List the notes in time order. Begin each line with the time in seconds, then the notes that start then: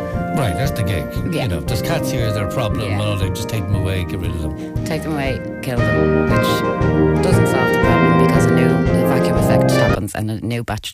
Already playing: F4 C5
0.13 F2 F5, concert bass drum
0.31 A#3 D4 F4
0.47 A#3 D4 F4, snare
0.64 A#1 A#4 D5, concert bass drum
0.83 A#3 D4 F4
0.99 A#3 D4 F4, snare
1.16 F2, concert bass drum
1.35 A#3 D4 F4
1.50 A#3 D4 F4, snare
1.67 C2 G4 C5, concert bass drum
1.85 G3 C4 D#4
2.01 G3 C4 D#4, snare
2.18 G1 D#5, concert bass drum
2.35 G3 C4 D#4
2.53 G3 C4 D#4 C5, snare
2.69 G#1 F4 D5 D#5, concert bass drum
2.87 F3 C4 D#4
3.04 F3 C4 D#4 C5, snare
3.20 A#1 G#4 A#4 D5, concert bass drum
3.39 G#3 A#3 D4
3.55 G#3 A#3 D4 F4, snare
3.72 D#2 D#4 G4 D#5, concert bass drum
3.91 G3 A#3 D#4
4.07 G3 A#3 D#4, snare
4.24 A#1 F4, concert bass drum
4.41 G3 A#3 D#4
4.58 G3 A#3 D#4, snare
4.75 D#2 D#5, concert bass drum, snare
4.93 G3 A#3 D#4
5.10 G3 A#3 D#4 A#4
5.25 A#1 C5, concert bass drum, snare
5.44 G3 A#3 D#4
5.61 G3 A#3 D#4 A#4 D5
5.77 D#2 G3 A#3 G4 A#4 D#5, concert bass drum, snare, crash
5.95 G3 A#3 D#4
6.14 G3 A#3 D#4
6.29 A#1 D#4 C5, concert bass drum, snare
6.46 G3 A#3 D#4 F4
6.62 G3 A#3 D#4, snare
6.80 D#2 G4 A#4, concert bass drum, snare
6.96 G3 A#3 D#4
7.13 G3 A#3 D#4 G#4, snare
7.31 A#1 D#4 G4 A#4, concert bass drum, snare
7.48 G3 A#3 D#4 F4
7.66 G3 A#3 D#4 G4, snare
7.82 E2 G3 A#3 E4 G4 A#4 C5, concert bass drum, snare, crash
8.00 A#3 C4 D4 G4
8.18 A#3 C4 G4
8.34 E2 G4 A#4, concert bass drum, snare
8.51 A#3 C4 G4
8.68 A#3 C4 G4, snare
8.85 F2 F3 G#3 F4 G#4 C5, concert bass drum, snare
9.03 G#3 C4 D#4 F4
9.19 G#3 C4 D4 F4, snare
9.36 C2 C4, concert bass drum, snare
9.54 G#3 C4 F4
9.71 G#3 C4 F4 D5, snare
9.87 G2 D#3 A#3 G4 A#4 D#5, concert bass drum, snare, crash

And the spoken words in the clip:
Right, that's the gig. Yeah. You know, there's cats here, they're a problem. Yeah. No, they just take them away, get rid of them. Take them away, kill them, which doesn't solve the problem because a new a vacuum effect happens and a new batch